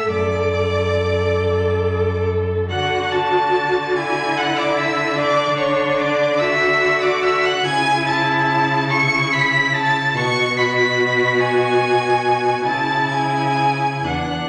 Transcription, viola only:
0.10 A4
2.71 F#4
3.97 E4
5.19 D4
6.40 F#4
7.64 E4
8.90 E4
10.16 F#4
12.66 E4
14.05 D4

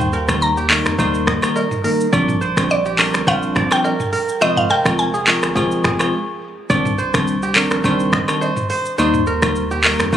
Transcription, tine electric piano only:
0.28 D#3 G3 A#3 D#4
0.70 D#3 G3 A#3 D#4
0.98 D#3 G3 A#3 D#4
1.43 D#3 G3 A#3 D#4
1.84 D#3 G3 A#3 D#4
2.13 F3 G3 C4 D4
2.57 F3 G3 C4 D4
2.98 F3 G3 C4 D4
3.27 F3 G3 C4 D4
3.71 F3 G3 C4 D4
4.41 F3 G#3 C4 F4
4.85 F3 G#3 C4 F4
5.27 F3 G#3 C4 F4
5.55 F3 G#3 C4 F4
6.00 F3 G#3 C4 F4
6.70 D#3 G3 C4 D4
7.14 D#3 G3 C4 D4
7.55 D#3 G3 C4 D4
7.84 D#3 G3 C4 D4
8.28 D#3 G3 C4 D4
8.98 D#3 G3 A#3 D#4
9.43 D#3 G3 A#3 D#4
9.84 D#3 G3 A#3 D#4
10.13 D#3 G3 A#3

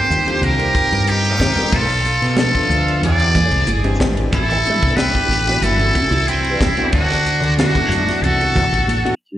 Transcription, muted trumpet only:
Already playing: C5
0.43 A#4
1.09 G4
1.74 A4
2.38 A4
3.03 D5
4.32 A4
4.96 B4
5.63 A4
6.28 E4
6.92 F#4
7.57 F#4
8.23 A4

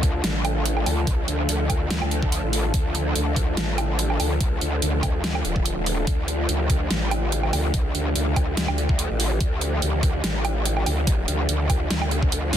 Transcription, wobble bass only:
Already playing: D2
0.24 A1
0.86 D2
1.28 D2
1.49 D2
1.91 D2
2.02 D2
2.43 A1
2.74 D2
3.16 D2
3.57 A1
4.20 D2
4.61 D2
4.82 D2
5.24 D2
5.45 D#1
5.77 D#1
6.07 D2
6.49 D2
6.91 A1
7.53 D2
7.95 D2
8.16 D2
8.57 D2
8.68 D2
9.10 A1
9.41 D2
9.82 D2
10.24 A1
10.86 D2
11.28 D2
11.49 D2
11.91 D2
12.53 D2

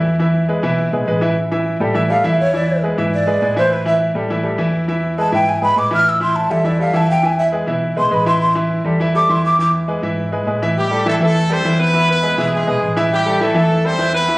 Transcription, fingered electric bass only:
Already playing: E2
0.63 B1
0.93 B1
1.07 A1
1.80 A2
2.24 E2
2.98 G#2
3.42 A2
4.15 A2
4.58 E2
5.32 G#2
5.62 G#2
5.76 A2
6.50 E2
6.94 E2
7.68 B1
7.97 B1
8.11 A1
8.84 E2
9.29 E2
10.02 G#2
10.47 A2
11.20 E2
11.64 E2
12.37 B1
12.67 B1
12.82 A1
13.54 E2
13.98 E2

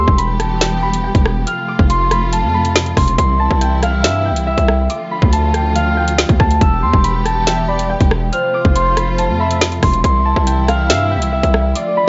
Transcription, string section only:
Already playing: E3 G3 B3 G4
1.47 C3 F3 A3 F4
3.18 E3 G3 E4
4.90 D3 F3 A3 F4
6.61 E3 G3 B3 G4
8.33 C3 F3 A3 F4
10.04 E3 G3 E4
11.75 D3 F3 A3 F4

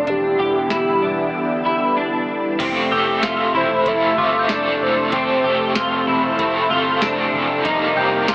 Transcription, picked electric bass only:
0.07 E1
0.39 E1
0.70 E1
1.02 E1
2.60 F1
2.91 F1
3.23 F1
3.54 E1
3.86 F1
4.18 G1
4.49 F1
4.80 F1
5.12 F1
5.44 F1
5.75 F1
6.07 E1
6.39 F1
6.71 G1
7.02 F1
7.33 F1
7.65 F1
7.96 F1
8.28 F1

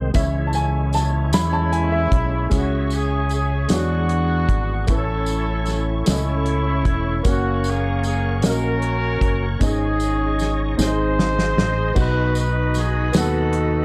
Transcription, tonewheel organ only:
Already playing: D#3 G#3 C4 C5
0.14 C#4 E4 C#5
2.51 G#4 C#5 E5 C#6
3.70 D4 F#5
4.90 E4 A4 C#5 C#6
7.26 A#4 F#5
9.60 G#4 D#5
10.78 G#4 C5 C6
11.97 F#4 B4 B5

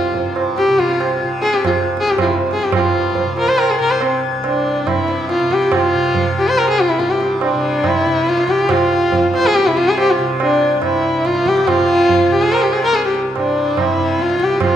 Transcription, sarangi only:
Already playing: F4
0.57 G4
0.79 F4
1.42 G#4
1.54 G4
1.66 F4
2.00 G#4
2.10 G4
2.21 E4 F4
2.27 F4
2.53 G#4
2.64 G4
2.75 F4
3.39 A#4
3.49 C5
3.59 A#4
3.70 G#4
3.81 A#4
3.90 C5
4.02 C4
4.44 D4
4.87 E4
5.31 F4
5.53 G4
5.66 G4
5.75 F4
6.39 G4
6.49 C5
6.58 A#4
6.70 G#4
6.80 F4
6.89 E4
6.99 F4
7.10 G4
7.42 D4
7.87 E4
8.29 F4
8.50 G4
8.71 F4
9.35 C5
9.47 G#4
9.56 G4
9.67 E4
9.77 F4
9.89 G#4
10.00 G4
10.10 F4
10.42 D4
10.85 E4
11.26 F4
11.48 G4
11.68 F4
12.32 G4
12.41 G#4
12.53 A#4
12.63 G4
12.73 G#4
12.85 A#4
12.95 G#4
13.06 G4
13.38 D4
13.80 E4
14.22 F4
14.43 G4
14.65 F4

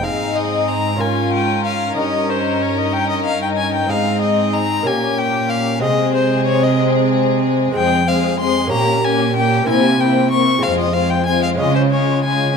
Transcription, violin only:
0.04 F5
0.36 D#5
0.68 A#5
1.01 G#5
1.33 G5
1.65 F5
1.96 D#5
2.29 C5
2.62 C#5
2.78 D#5
2.93 G5
3.10 D#5
3.25 F5
3.42 G5
3.57 G#5
3.74 G5
3.90 F5
4.22 D#5
4.54 A#5
4.87 G#5
5.18 G5
5.50 F5
5.83 D#5
6.14 C5
6.47 C#5
6.63 D#5
7.76 G5
8.08 F5
8.40 C6
8.72 A#5
9.04 G#5
9.36 G5
9.69 G#5
10.00 G5
10.31 C#6
10.63 F5
10.79 D#5
10.94 F5
11.10 G5
11.26 G#5
11.43 F5
11.59 D#5
11.75 C5
11.91 C#5
12.24 G#5

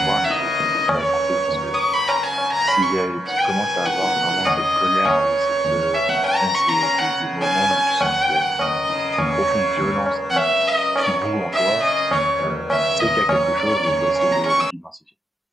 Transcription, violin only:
Already playing: F#5
0.24 E5
0.31 D#5
0.90 C#5
1.74 D#6
1.79 C#6
1.93 B5
2.07 A#5
2.23 G#5
2.52 A#5
2.67 B5
2.82 C#6
3.27 F#5
3.44 G#5
3.86 F#5
4.45 D#5
5.05 C#5
5.94 E5
6.09 F#5
6.25 A#5
6.55 C#6
6.68 A#5
6.98 F#5
7.41 G#5
8.01 F#5
8.60 D#5
9.12 D#5
9.19 C#5
10.30 F#5
10.37 E5
10.67 D#5
10.96 C#5
11.53 E5
11.82 D#5
12.12 C#5
12.71 E5
13.00 D#5
13.29 C#5
14.18 C#5
14.32 A#5
14.46 C#6
14.60 E6

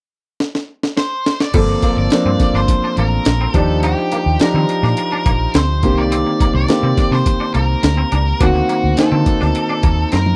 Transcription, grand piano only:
1.54 F3 A#3 C4 A4
2.12 F3 A#3 C4 D4
3.54 F3 D4 D#4 G4
4.40 F3 D4 D#4 G4
5.83 D3 A#3 C4 G4
5.90 D#3
6.68 D#3 A#3 C4 G4
8.40 D#3 A#3 C4 F#4
8.97 D#3 A#3 C4 D#4

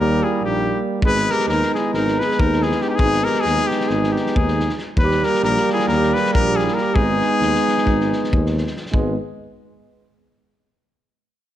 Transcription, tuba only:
Already playing: D#2
0.41 A#1
1.01 G#1
1.47 D#2
1.94 G#1
2.39 D#2
2.99 G#1
3.44 D#2
3.90 G#1
4.35 D#2
4.97 D#2
5.43 A#1
5.88 D#2
6.34 A#1
6.94 G#1
7.40 D#2
7.85 G#1
8.32 D#2
8.91 G#1

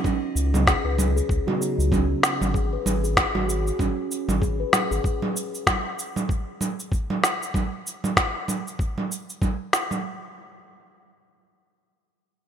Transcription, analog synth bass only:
0.35 C#2
0.85 C#2
1.29 C#2
1.78 C#2
2.41 G#1
2.86 G#1
3.35 G#1
3.79 G#1
4.28 G#1
4.91 G#1

